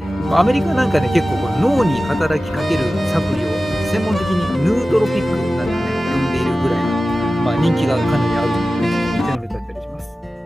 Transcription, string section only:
Already playing: G2 G3 D#4 A#4
2.16 G2 G3 C5
4.51 F2 F3 G4 A4
6.86 A#2 A#3 D4 F4
9.17 G2 G3

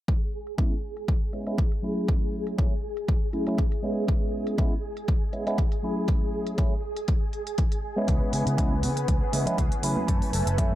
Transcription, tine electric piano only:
0.58 G#3 B3 C#4 E4
1.33 G#3 B3 C#4 E4
1.47 G#3 B3 C#4 E4
1.82 F#3 A3 C#4 E4
2.58 F#3 A3 C#4 E4
3.33 F#3 A3 C#4 E4
3.47 F#3 A3 C#4 E4
3.83 G#3 B3 C#4 E4
4.58 G#3 B3 C#4 E4
5.32 G#3 B3 C#4 E4
5.46 G#3 B3 C#4 E4
5.83 F#3 A3 C#4 E4
6.58 F#3 A3 C#4 E4
7.96 G#3 B3 C#4 E4
8.58 G#3 B3 C#4 E4
9.33 G#3 B3 C#4 E4
9.46 G#3 B3 C#4 E4
9.82 F#3 A3 C#4 E4
10.58 F#3 A3 C#4 E4

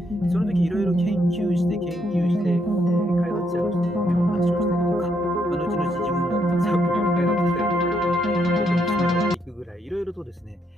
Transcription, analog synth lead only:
0.09 G#3
0.21 F3
0.31 F3
0.42 G#3
0.52 F3
0.73 G#3
0.85 F3
0.95 F3
1.06 G#3
1.16 F3
1.38 G#3
1.49 F3
1.59 F3
1.70 G#3
1.81 F3
2.02 G#3
2.13 F3
2.23 F3
2.35 G#3
2.45 F3
2.66 G#3
2.77 F3
2.88 F3
2.99 G#3
3.09 F3
3.30 G#3
3.42 F3
3.52 F3
3.63 G#3
3.73 F3
3.95 G#3
4.06 F3
4.16 F3
4.28 G#3
4.38 F3
4.59 G#3
4.70 F3
4.81 F3
4.92 G#3
5.02 F3
5.23 F3
5.35 G#3
5.45 F3
5.66 G#3
5.78 F3
5.88 F3
5.99 G#3
6.09 F3
6.31 G#3
6.42 F3
6.52 F3
6.63 G#3
6.73 F3
6.95 G#3
7.06 F3
7.16 F3
7.27 G#3
7.38 F3
7.59 G#3
7.70 F3
7.81 F3
7.92 G#3
8.02 F3
8.23 G#3
8.35 F3
8.45 F3
8.56 G#3
8.66 F3
8.88 G#3
8.99 F3
9.09 F3
9.20 G#3
9.30 F3

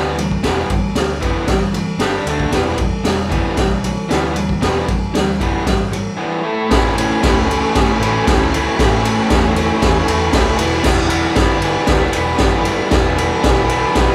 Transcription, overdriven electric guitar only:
Already playing: E3 G3 B3
0.17 E3 G3
0.43 E3 G3 B3
0.70 E3 G3
0.96 E3 G3
1.21 E3 G3 B3
1.49 E3 G3
1.74 E3 G3
2.00 G3 D4 G4
2.26 D3 A3 D4
2.52 E3 G3 B3
2.78 E3 G3
3.04 E3 G3
3.29 E3 G3 B3
3.58 E3 G3
3.84 E3 G3
4.08 E3 G3 B3
4.35 E3 G3
4.62 E3 G3 B3
4.88 E3 G3
5.14 E3 G3
5.40 E3 G3 B3
5.66 E3 G3
5.92 E3 G3
6.17 E3 G3 B3
6.43 A3 E4 A4
6.69 A2 E3 A3 C#4 E4
6.94 A2 E3 A3 C#4 E4
7.21 A2 E3 A3 C#4 E4
7.47 A2 E3 A3 C#4 E4
7.73 A2 E3 A3 C#4 E4
7.99 A2 E3 A3 C#4 E4
8.26 A2 E3 A3 C#4 E4
8.51 A2 E3 A3 C#4 E4
8.76 A2 E3 A3 C#4 E4
9.02 A2 E3 A3 C#4 E4
9.28 A2 E3 A3 C#4 E4
9.53 A2 E3 A3 C#4 E4
9.79 A2 E3 A3 C#4 E4
10.06 A2 E3 A3 C#4
10.10 E4
10.32 A2 E3 A3 C#4 E4
10.57 E3 G3 B3 E4
10.83 E3 G3 B3 E4
11.08 E3 G3 B3 E4
11.34 E3 G3 B3 E4
11.60 E3 G3 B3 E4
11.87 E3 G3 B3 E4
12.12 E3 G3 B3 E4
12.39 E3 G3 B3 E4
12.65 E3 G3 B3 E4
12.90 E3 G3 B3 E4
13.16 E3 G3 B3 E4
13.41 E3 G3 B3 E4
13.67 E3 G3 B3 E4
13.94 E3 G3 B3 E4

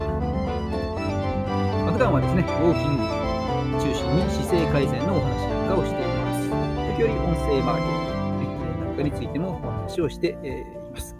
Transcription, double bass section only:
Already playing: D2
0.46 D2
0.96 G1
1.47 G2
1.98 C2
2.47 B1
2.97 A1
3.48 C2
3.98 D2
4.48 D2
4.99 G1
5.50 A1
6.00 B1
6.51 D2
7.02 C2
7.55 E2
8.07 G2
8.59 E2

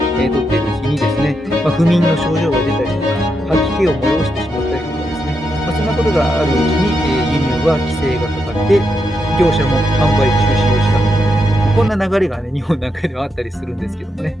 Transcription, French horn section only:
Already playing: A#3 F#4
0.49 C#4 G#4
4.52 A#3 F#4
6.53 A#3 F#4
8.54 B3 D#4
10.62 B3 D#4

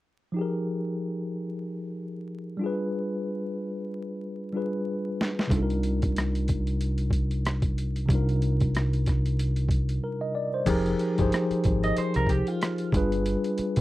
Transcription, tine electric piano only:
0.32 F3 D#4
0.37 G4 G#4
0.41 A#4
2.57 G3 D4
2.61 F4 G#4
2.66 B4
4.53 G3 D4 F4 G#4
4.57 B4
5.47 C3 G3 D4
5.52 D#4 F4 A4
5.63 A#4
8.06 C3 G3 D4
8.11 D#4 F4 A#4
10.04 A#4
10.21 D#5
10.35 D5
10.54 C5
10.65 F3 D#4 G4 G#4
10.70 A#4
11.17 F3 D#4 G4 G#4
11.21 C5
12.93 G3 D4 F4 G#4
12.97 B4

